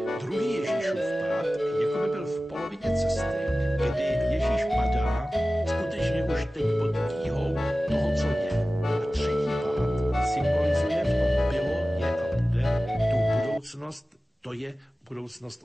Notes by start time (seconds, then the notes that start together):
Already playing: A2 F#4
0.05 B3 D4 F#4
0.32 C#3 A4
0.64 G3 A3 C#4 E4 E5
0.82 F#3 D5
0.96 E3 C#5
1.28 A3 C#4 E4
1.43 D3 B4
1.58 D3 A4
1.93 A3 D4 F#4
2.53 A3 D4 F#4
2.82 F#1 A#3 E5
3.15 E3 A#3 C#4 F#4 C#5
3.48 C#2
3.78 D3 A#3 C#4 F#4 B4
3.92 F#3 D#5
4.10 B1
4.39 G#3 B3 D#4 E5
4.43 F#4
4.69 B1 A3 F#5
5.03 B3 D#4 F#4
5.33 E2 G#3 E5
5.64 E3 B3 E4 G#4 C#5
5.95 B1 E3 C#5
6.27 D3 B3 E4 G#4 B4
6.58 A1 C#3 A4
6.93 E2 C#4 E4 A4 B4
7.24 C#2
7.55 E2 C#4 E4 A4
7.60 C#5
7.88 D2 F#2 D5
8.17 D4 F#4 A4
8.51 A1
8.82 C#2 D4 F#4 A4
8.88 A4
9.13 D2
9.18 A4
9.46 D2 D4 F#4 A4
9.77 B1
10.12 A2 D4 F#4 A4 F#5
10.40 E2 G#2 D5
10.74 B3 E4 G#4
10.89 G#2 E5
11.04 B1 G#2 D5
11.37 B3 E4 G#4
11.51 F#2 D5
11.67 E2
12.00 E2 B3 E4 G#4 C#5
12.32 A#1
12.62 B3 E4 G#4 D5
12.67 F#2
12.87 A2 F#5
12.95 A1 A2 E5
13.27 C#4 E4 A4